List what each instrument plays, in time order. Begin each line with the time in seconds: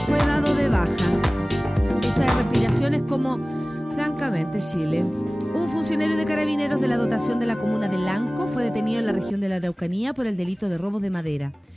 Already playing: analog synth pad A4 D5 F#5 C6
0.07 fingered electric bass A1, reed electric piano A3 C4 E4 A4, maracas
0.20 fingered electric bass D2, kick, clap, maracas
0.34 high bongo, high conga, low conga, maracas
0.46 fingered electric bass A1, reed electric piano A3 C4 E4 F#4, open hi-hat, maracas
0.60 fingered electric bass A1, maracas
0.72 fingered electric bass G2, reed electric piano A#3 D4 G4, analog synth pad G4 F5 A#5, kick, high bongo, maracas
0.86 maracas
0.98 fingered electric bass G1, open hi-hat, maracas
1.12 fingered electric bass G1, reed electric piano A#3 D4 F4 G4, high conga, maracas
1.24 fingered electric bass G2, kick, clap, high bongo, maracas
1.38 low conga, maracas
1.50 fingered electric bass G1, reed electric piano A#3 D4 F4 G4, open hi-hat, maracas
1.65 fingered electric bass G1, high bongo, maracas
1.77 fingered electric bass G2, kick, high tom, high conga, maracas
1.90 reed electric piano A#3 D4 F4 G4, high tom, maracas
2.02 fingered electric bass G1, open hi-hat, maracas
2.16 fingered electric bass G1, reed electric piano A#3 D4 F4 A#4, mid tom, high bongo, low conga, maracas
2.29 fingered electric bass G2, kick, clap, mid tom, maracas
2.43 high conga, maracas
2.54 fingered electric bass G1, reed electric piano A#3 D4 F4 G4, mid tom, open hi-hat, high bongo, maracas
2.68 fingered electric bass G1, mid tom, low conga, maracas
2.81 reed electric piano D#3 A#3 D4 F4 G4, analog synth pad D#3 D5 G5
4.89 reed electric piano G#2 A#3 C4 D#4 G4, analog synth pad G#3 G4 C5 A#5
6.71 reed electric piano D3 A3 C4 E4 F#4, analog synth pad D3 D4 F#5
9.07 analog synth pad G3 D4 A#4 F5, reed electric piano A#3 D4 F4 G4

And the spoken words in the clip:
Fue dado de baja. Estas respiraciones como, francamente, Chile. Un funcionario de carabineros de la dotación de la comuna de Lanco fue detenido en la región de la Araucanía por el delito de robo de madera.